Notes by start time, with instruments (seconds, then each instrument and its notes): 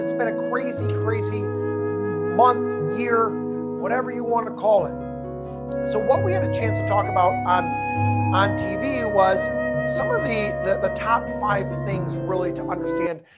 Already playing: harp A2 E3 G#3 A3 C#4 E4, flute C#5
0.02 harp B3
0.26 harp A3
0.52 harp C#4
0.77 harp G#2
0.81 flute G#4
1.04 harp D#4
1.30 harp B3
1.54 harp D#4
1.78 harp A#3
2.04 harp B3
2.30 harp A#3
2.54 harp B3
2.79 harp D#3
3.03 harp D#4
3.28 harp B3
3.52 harp D#4
3.78 harp A#3
4.03 harp B3
4.28 harp A#3
4.54 harp B3
4.78 harp C#2
5.00 harp G#4
5.24 harp F#4
5.46 harp B3
5.68 harp C#4, flute C#5
5.92 harp B3
6.13 harp G#2
6.35 harp D#4
6.57 harp G#2, flute E5
6.80 harp G#4
7.03 harp F#4, flute F#5
7.28 harp B3
7.49 harp C#4, flute G#5
7.71 harp B3
7.95 harp G#2
8.18 harp D#4
8.40 harp C#2, flute D#5
8.62 harp G#4
8.85 harp F#4
9.07 harp A#3
9.28 harp B3
9.50 harp A#3
9.73 harp C#3
9.95 harp F4
10.18 harp C#2
10.38 harp G#4
10.60 harp F#4
10.82 harp A#3
11.04 harp B3
11.27 harp A#3
11.48 harp C#3
11.70 harp F4
11.91 harp A1
12.13 harp C5
12.36 harp G4
12.57 harp D4
12.78 harp E4, flute B4
12.99 harp D4